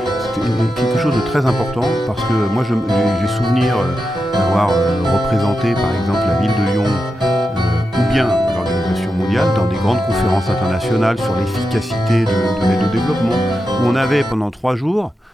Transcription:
<<
  \new Staff \with { instrumentName = "Harpsichord" } { \time 4/4 \key e \phrygian \tempo 4 = 84 << { b'4 b'8 gis'8 a'8 b'8 c''4 | e''4 d''4 c''4 e''4 | fis''4 fis''8 dis''8 e''8 fis''8 g''16 fis''16 e''16 d''16 | b'4 c''4 a'2 |
fis'16 g'8 a'16 b'8 a'8 g'8 d''8 c''8 b'16 a'16 | } \\ { e'16 c'16 d'16 e'16 d'8 f'8 e'8 d'8 c'4 | b16 e'8 fis'16 g'8 fis'8 e'8 b'8 a'8 g'16 fis'16 | dis'8 e'8 fis'16 b'16 a'8 g'8 fis'8 e'4 | g'4 c'8 d'16 e'16 fis'16 g'16 fis'16 e'16 d'8 c'8 |
b8 e'8 dis'16 dis'16 b16 a16 b16 c'16 b16 a4~ a16 | } >> }
  \new Staff \with { instrumentName = "Harpsichord" } { \clef bass \time 4/4 \key e \phrygian gis,8 a,8 b,16 e16 d8 c8 b,8 a,4 | g,8 a,8 b,16 c16 d16 e16 fis8 e16 d16 c4 | b,16 g,16 a,16 b,16 a,8 c8 b,8 a,8 g,4 | e,16 fis,8 g,16 a,8 g,8 fis,8 c8 b,8 a,16 g,16 |
b,8 a,8 g,8 fis,8 e,8 fis,8 g,8 a,8 | }
>>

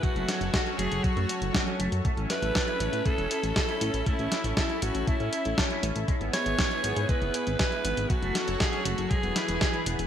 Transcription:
<<
  \new Staff \with { instrumentName = "Alto saxophone" } { \time 4/4 \key a \major \tempo 4 = 119 fis'4 fis'8 gis'8 fis'4 cis'8. r16 | r8 b'4. a'4 a'4 | e'4 e'8 fis'8 e'4 cis'8. r16 | r8 cis''4. b'4 b'4 |
fis'4 gis'8 fis'8 gis'4 gis'8. r16 | }
  \new Staff \with { instrumentName = "Analog synth pad" } { \time 4/4 \key a \major << { <fis fis' cis''>1 | cis'1~ | cis'1 | <b gis'>1 |
<fis fis' cis''>2 <e e' b'>2 | } \\ { a'1 | e'1~ | e'1~ | e'1 |
a'2 gis'2 | } >> }
  \new Staff \with { instrumentName = "Clean electric guitar" } { \time 4/4 \key a \major fis16 a16 cis'16 r16 fis'16 cis'16 a16 r16 fis16 a16 cis'16 r16 fis'16 cis'16 a16 r16 | a16 cis'16 e'16 r16 a'16 e'16 cis'16 r16 a16 cis'16 e'16 r16 a'16 e'16 cis'16 r16 | a16 cis'16 e'16 r16 a'16 e'16 cis'16 r16 a16 cis'16 e'16 r16 a'16 e'16 cis'16 r16 | gis16 b16 e'16 r16 gis'16 e'16 b16 r16 gis16 b16 e'16 r16 gis'16 e'16 b16 r16 |
fis16 a16 cis'16 r16 fis'16 cis'16 a16 r16 gis16 b16 e'16 r16 gis'16 e'16 b16 r16 | }
  \new Staff \with { instrumentName = "Analog synth bass" } { \clef bass \time 4/4 \key a \major r16 fis,,16 r16 fis,,16 r8 fis,,16 fis,,16 r16 fis,16 r16 fis,,16 r8 fis,,16 fis,16 | r16 a,,16 r16 a,,16 r8 a,,16 a,16 r16 e,,16 r16 a,,16 r8 a,,16 a,,16 | r16 a,,16 r16 a,,16 r8 a,,16 a,,16 r16 a,16 r16 a,,16 r8 a,,16 a,,16 | r16 gis,,16 r16 gis,,16 r8 gis,,16 gis,16 r16 fis,,16 r16 gis,,16 r8 gis,,16 gis,,16 |
r16 fis,,16 r16 fis,,16 r8 fis,,16 fis,,16 r16 e,,16 r16 e,,16 r8 e,,16 e,,16 | }
  \new DrumStaff \with { instrumentName = "Drums" } \drummode { \time 4/4 <hh bd>16 hh16 <hh sn>16 hh16 <hh bd sn>16 hh16 hh16 hh16 <hh bd>16 hh16 hh16 hh16 <hh bd sn>16 hh16 hh16 hh16 | <hh bd>16 hh16 <hh sn>16 hh16 <hh bd sn>16 hh16 hh16 hh16 <hh bd>16 hh16 hh16 hh16 <hh bd sn>16 hh16 hh16 hh16 | <hh bd>16 hh16 <hh sn>16 hh16 <hh bd sn>16 hh16 hh16 hh16 <hh bd>16 hh16 hh16 hh16 <hh bd sn>16 hh16 hh16 hh16 | <hh bd>16 hh16 <hh sn>16 hh16 <hh bd sn>16 hh16 hh16 hh16 <hh bd>16 hh16 hh16 hh16 <hh bd sn>16 hh16 hh16 hh16 |
<hh bd>16 hh16 <hh sn>16 hh16 <hh bd sn>16 hh16 hh16 hh16 <hh bd>16 hh16 <hh sn>16 hh16 <hh bd sn>16 hh16 hh16 hh16 | }
>>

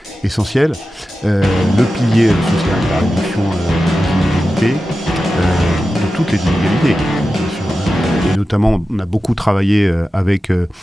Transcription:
<<
  \new Staff \with { instrumentName = "Distorted electric guitar" } { \clef bass \time 4/4 \key d \major \tempo 4 = 172 r1 | <d, a, d>8 <d, a,>8 r4. <e, b, e>4 <fis, cis fis>8 | <d, a, d>8 <d, a,>8 r4. <e, b, e>4 <fis, cis fis>8 | <d, a, d>8 <d, a,>8 r4. <e, b, e>4 <fis, cis fis>8 |
<d, a, d>8 <d, a,>8 r4. <e, b, e>8 <e, b, e>4 | <d, a, d>8 <d, a,>8 r4. <e, b, e>4 <fis, cis fis>8 | }
  \new Staff \with { instrumentName = "Distorted electric guitar" } { \clef bass \time 4/4 \key d \major r1 | <d, a, d>8 <d, a,>8 r4. <e, b, e>4 <fis, cis fis>8 | <d, a, d>8 <d, a,>8 r4. <e, b, e>4 <fis, cis fis>8 | <d, a, d>8 <d, a,>8 r4. <e, b, e>4 <fis, cis fis>8 |
<d, a, d>8 <d, a,>8 r4. <e, b, e>8 <e, b, e>4 | <d, a, d>8 <d, a,>8 r4. <e, b, e>4 <fis, cis fis>8 | }
  \new Staff \with { instrumentName = "Overdriven electric guitar" } { \clef bass \time 4/4 \key d \major r1 | <d, a, d>8 <d, a,>8 r4. <e, b, e>4 <fis, cis fis>8 | <d, a, d>8 <d, a,>8 r4. <e, b, e>4 <fis, cis fis>8 | <d, a, d>8 <d, a,>8 r4. <e, b, e>4 <fis, cis fis>8 |
<d, a, d>8 <d, a,>8 r4. <e, b, e>8 <e, b, e>4 | <d, a, d>8 <d, a,>8 r4. <e, b, e>4 <fis, cis fis>8 | }
  \new Staff \with { instrumentName = "Picked electric bass" } { \clef bass \time 4/4 \key d \major r1 | d,,8 d,,8 r4. e,,4 fis,,8 | d,,8 d,,8 r4. e,,4 fis,,8 | d,,8 d,,8 r4. e,,4 fis,,8 |
d,,8 d,,8 r4. e,,8 e,,4 | d,,8 d,,8 r4. e,,4 fis,,8 | }
  \new DrumStaff \with { instrumentName = "Drums" } \drummode { \time 4/4 hh4 hh4 hh4 hh4 | <cymc bd>8 cymc8 <cymc sn>8 cymc8 cymc8 <cymc bd>8 <cymc sn>8 <cymc bd>8 | <cymc bd>8 cymc8 <cymc sn>8 cymc8 cymc8 <cymc bd>8 <cymc sn>8 <cymc bd>8 | <cymc bd>8 cymc8 <cymc sn>8 cymc8 cymc8 <cymc bd>8 <cymc sn>8 <cymc bd>8 |
<cymc bd>8 cymc8 <cymc sn>8 cymc8 cymc8 <cymc bd>8 sn8 sn8 | <cymc bd>8 cymc8 <cymc sn>8 cymc8 cymc8 <cymc bd>8 <cymc sn>8 <cymc bd>8 | }
>>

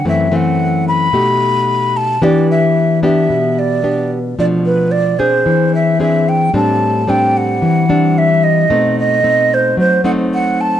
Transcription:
<<
  \new Staff \with { instrumentName = "Flute" } { \time 4/4 \key e \minor \tempo 4 = 111 e''8 fis''4 b''2 a''8 | d''8 e''4 e''4 d''4 r8 | d''8 b'8 d''8 c''4 e''8 e''8 g''8 | a''4 g''8 fis''4. e''8 dis''8~ |
dis''8 dis''4 c''8 c''8 fis''8 fis''8 a''8 | }
  \new Staff \with { instrumentName = "Nylon-string guitar" } { \time 4/4 \key e \minor << { <e a c'>8 <e a c'>4. <a dis' g'>2 | <b d' g'>4. <b d' g'>4. <b d' g'>8 r8 | <f a d'>4. <c' d' gis'>4. <bis d' gis'>4 | <g c' d'>4 <g c' d'>4. <g c' d'>4. |
<a c' dis'>4 <a c' dis'>4. <a c' dis'>4. | } \\ { fis,2 b,2 | e2 b,2 | b,2 e2 | a,2 e2 |
b,2 fis2 | } >> }
>>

